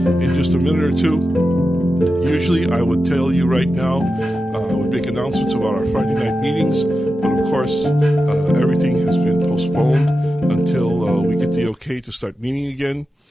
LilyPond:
<<
  \new Staff \with { instrumentName = "Felt piano" } { \time 3/4 \key a \minor \tempo 4 = 93 c''2 b'4 | a'2 r4 | g''16 a'16 g''16 a'16 c''16 a'16 c''16 a'16 g''16 a'16 c''16 a'16 | g''16 a'16 g''16 a'16 c''16 a'16 c''16 a'16 g''16 a'16 c''16 a'16 |
f''16 a'16 f''16 a'16 c''16 a'16 c''16 a'16 f''16 a'16 c''16 a'16 | f''16 a'16 f''16 a'16 c''16 a'16 c''16 a'16 f''16 a'16 c''16 a'16 | }
  \new Staff \with { instrumentName = "Felt piano" } { \clef bass \time 3/4 \key a \minor \tuplet 3/2 { <f, f>8 c8 f8 a8 c'8 a8 f8 c8 f8 } | \tuplet 3/2 { f,8 c8 f8 a8 c'8 a8 f8 c8 f8 } | a,4 <g a c'>4 <g a c'>4 | a,4 <g a c'>4 <g a c'>4 |
d4 <f a c'>4 <f a c'>4 | d4 <f a c'>4 <f a c'>4 | }
>>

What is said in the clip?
in just a minute or two. Usually, I would tell you right now. Uh, I would make announcements about our Friday night meetings, but of course, uh, everything has been postponed until uh, we get the okay to start meeting again.